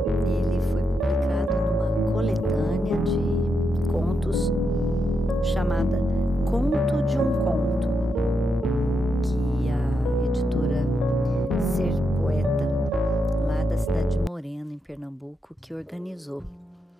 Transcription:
<<
  \new Staff \with { instrumentName = "Tine electric piano" } { \time 6/8 \key fis \minor \tempo 4. = 42 << { cis''4 d''8 cis''4 a'8 | gis'4. b'4 cis''8~ | cis''4 d''8 cis''4 ais'8 | a'4. b'4 cis''8~ |
cis''4 d''8 cis''4 a'8 | } \\ { a'16 r2 r8. | r2. | r2. | r2. |
r2. | } >> }
  \new Staff \with { instrumentName = "Tine electric piano" } { \time 6/8 \key fis \minor <a e' gis'>2 <gis a e'>8 r8 | <fis gis d'>4. <fis gis d'>8 r4 | <g ais e'>4. <g ais e'>8 r4 | <d a cis'>4. r8 <d a cis'>8 r8 |
<e a gis'>2. | }
  \new Staff \with { instrumentName = "Analog synth bass" } { \clef bass \time 6/8 \key fis \minor fis,,4 cis,8 a,,4 fis,,8 | e,,2. | fis,,4 cis,8 ais,,4 ais,,8 | b,,2. |
fis,,4 cis,8 a,,4 fis,,8 | }
>>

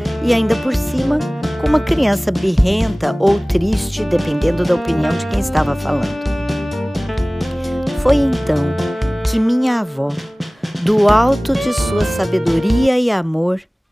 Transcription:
<<
  \new Staff \with { instrumentName = "Alto saxophone" } { \time 4/4 \key g \minor \tempo 4 = 130 a4 d'8 d'8 c'8 bes8 a8 a8~ | a8 r2. r8 | r8 d'4. bes8. bes8. c'8 | d'2. g16 a8. |
c'4 d'8 a2~ a8~ | a2. r4 | r4 d''4 c''8 bes'8 bes'4 | }
  \new Staff \with { instrumentName = "Reed electric piano" } { \time 4/4 \key g \minor r1 | r2 r8 f''8 g''4 | r1 | r1 |
r1 | r1 | r1 | }
  \new Staff \with { instrumentName = "Reed electric piano" } { \time 4/4 \key g \minor <f a d' f'>8 <f a d' f'>8 <f a d' f'>8 <f a d' f'>8 <f a d' f'>8 <f a d' f'>8 <f a d' f'>8 <f a d' f'>8 | <f a d' f'>8 <f a d' f'>8 <f a d' f'>8 <f a d' f'>8 <f a d' f'>8 <f a d' f'>8 <f a d' f'>8 <f a d' f'>8 | <g bes d' g'>8 <g bes d' g'>8 <g bes d' g'>8 <g bes d' g'>8 <g bes d' g'>8 <g bes d' g'>8 <g bes d' g'>8 <g bes d' g'>8 | <g bes d' f'>8 <g bes d' g'>8 <g bes d' g'>8 <g bes d' g'>8 <g bes d' g'>8 <g bes d' bes'>8 <g bes d' g'>8 <f a c' f'>8~ |
<f a c' f'>8 <f a c' f'>8 <f a c' f'>8 <f a c' f'>8 <f a c' f'>8 <f a c' f'>8 <f a c' f'>8 <f a c' d'>8 | r1 | <a bes d' f'>8 <a bes d' g'>8 <a bes d' g'>8 <a bes d' f'>8 <a bes d' f'>8 <a bes d' f'>8 <a bes d' f'>8 <a bes d' f'>8 | }
  \new Staff \with { instrumentName = "Tonewheel organ" } { \time 4/4 \key g \minor r1 | r1 | r1 | r1 |
r1 | r1 | <f bes d' bes'>1 | }
  \new Staff \with { instrumentName = "Baritone saxophone" } { \clef bass \time 4/4 \key g \minor r1 | r1 | r1 | r1 |
r1 | r1 | bes,8. r8. a,8 a,8 r4 bes,8 | }
  \new Staff \with { instrumentName = "Fingered electric bass" } { \clef bass \time 4/4 \key g \minor d,4~ d,16 r16 f,16 d,16 a,,8 d8 d,8 c,8 | d,4~ d,16 r16 g,16 f,16 a,,8 d8 d,8 f,,8 | g,,4~ g,,16 r16 c,16 bes,,16 r8 d,8 g,8 f,,8 | g,,4~ g,,16 r16 c,16 bes,,16 d,8 g,8 g,,8 f,,8~ |
f,,4~ f,,16 r16 a,,16 d,16 c,8 f,8. r16 a,16 a,,16 | r1 | bes,,4~ bes,,16 r16 d,16 g,16 f,8 bes,8 bes,,16 r16 a,,16 bes,,16 | }
  \new DrumStaff \with { instrumentName = "Drums" } \drummode { \time 4/4 <hh sn>8 hh8 <hh sn>8 <hh bd>16 sn16 <hh sn>8 hh8 <hh sn>8 <hh bd>8 | <hh bd sn>8 hh8 <hh sn>8 <hh bd>8 <hh bd sn>8 hh8 <hh sn>8 <hh bd>8 | <hh bd sn>8 hh8 <hh sn>8 <hh bd>8 <hh sn>8 hh8 <hh sn>8 <hh bd>8 | <hh bd sn>8 hh8 <hh sn>8 <hh bd>8 <hh sn>8 hh8 <hh sn>8 <hh bd>8 |
<hh sn>8 hh8 <hh sn>8 <hh bd>8 <hh sn>8 hh8 <hh sn>8 <hh bd>8 | <cymc bd>4 r4 sn8 sn8 sn16 sn16 sn16 sn16 | <hh bd sn>8 hh8 <hh sn>8 <hh bd>8 <hh bd sn>8 hh8 <hh sn>8 <hh bd>8 | }
>>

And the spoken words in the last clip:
e, ainda por cima, com uma criança birrenta ou triste, dependendo da opinião de quem estava falando. Foi então que minha avó, do alto de sua sabedoria e amor,